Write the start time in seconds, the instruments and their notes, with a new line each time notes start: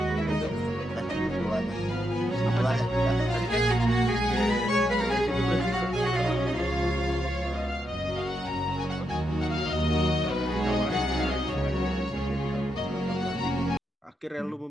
Already playing: double bass section D#2, viola section G#3, cello section F#4
0.09 violin section B4
0.17 cello section E4, violin section E5
0.27 cello section D#4, violin section D#5
0.48 double bass section F#1, viola section F#3, cello section A#3, violin section A#4
0.70 violin section C#5
0.79 cello section B3, violin section B4
0.89 cello section C#4, violin section A#4 C#5
1.09 double bass section F#1, cello section D#4, violin section C#5 D#5
1.29 cello section C#4, violin section A#4 C#5
1.39 cello section B3, violin section B4
1.49 cello section A#3, violin section A#4 C#5
1.69 double bass section G#1, viola section F3, cello section A#3, violin section A#4 G#5
1.89 cello section B3, violin section B4 F5
2.09 cello section B3, violin section B4 G#5
2.29 double bass section A#1, viola section F#3, cello section C#4, violin section C#5 A#5
2.50 violin section F#5
2.58 cello section B3, violin section B4
2.68 cello section A#3, violin section A#4 A#5
2.88 double bass section A#1, cello section C#4, violin section C#5 A#5
3.09 violin section F#5
3.19 cello section D#4, violin section D#5
3.28 cello section F4, violin section F5 A#5
3.48 double bass section A#1, viola section A#3, cello section G#4, violin section F#5 G#5
3.69 cello section F#4, violin section F#5 A#5
3.79 cello section F4, violin section F5
3.88 cello section F#4, violin section F#5
4.08 double bass section B1, viola section G#3, cello section G#4, violin section G#5
4.28 violin section F#5
4.39 cello section A#4, violin section A#5
4.48 cello section B4, violin section G#5 B5
4.69 double bass section B1, cello section C#5, violin section G#5 C#6
4.90 cello section B4, violin section F5 B5
5.00 cello section A#4, violin section A#5
5.10 cello section G#4, violin section G#5
5.30 double bass section A#1, viola section F#3, cello section C#4, violin section C#5 F#5
5.62 cello section F4, violin section F5
5.72 cello section F#4, violin section F#5
5.93 double bass section B1, cello section G#4, violin section D#5 G#5
6.04 cello section F#4, violin section F#5
6.14 cello section F4, violin section F5
6.25 cello section D#4, violin section D#5
6.35 cello section C#4, violin section C#5
6.46 cello section D#4, violin section D#5
6.57 double bass section C#2, viola section F3, cello section F4, violin section C#5 F5
7.23 violin section C#5
7.56 violin section D#5
7.66 violin section F5
7.86 double bass section F#1, cello section F#2, violin section D#5
8.06 viola section F#3 C#4, violin section F#4 A#4
8.18 violin section F5
8.28 violin section F#5
8.47 double bass section F#1, cello section F#2, violin section A#5
8.67 viola section F#3 C#4, violin section F#4 A#4
8.80 violin section G#5
8.89 violin section F#5
9.08 double bass section D#2, cello section D#2, viola section F#3 D#4, violin section F#4 A#4 G#5
9.27 viola section F#3 D#4, violin section F#4 A#4
9.41 violin section F#5
9.50 violin section F5
9.68 double bass section D#2, cello section D#2, violin section D#5
9.88 viola section F#3 D#4, violin section F#4 A#4
10.29 double bass section B1, cello section B2, violin section B4
10.48 viola section G#3 D#4, violin section F#4 G#4
10.62 violin section C#5
10.70 violin section D#5
10.89 double bass section C2, cello section C3, viola section F#3 D#4, violin section F#4 G#4 F#5
11.08 viola section F#3 D#4, violin section F#4 G#4
11.21 violin section F5
11.30 violin section D#5
11.50 double bass section C#2, cello section C#3, violin section C#5
11.71 viola section F#3 C#4, violin section F#4 A#4
12.13 double bass section C#2, cello section C#3, viola section G#3 C#4, violin section F4 G#4
12.33 viola section G#3 C#4, violin section F4 G#4
12.75 double bass section F#1, cello section F#2, viola section F#3 A#3, violin section F#4 A#4 D#5
13.08 violin section F5
13.18 violin section F#5
13.36 double bass section F1, cello section F2, viola section A#3 C#4, violin section A#4 A#5
13.69 violin section G#5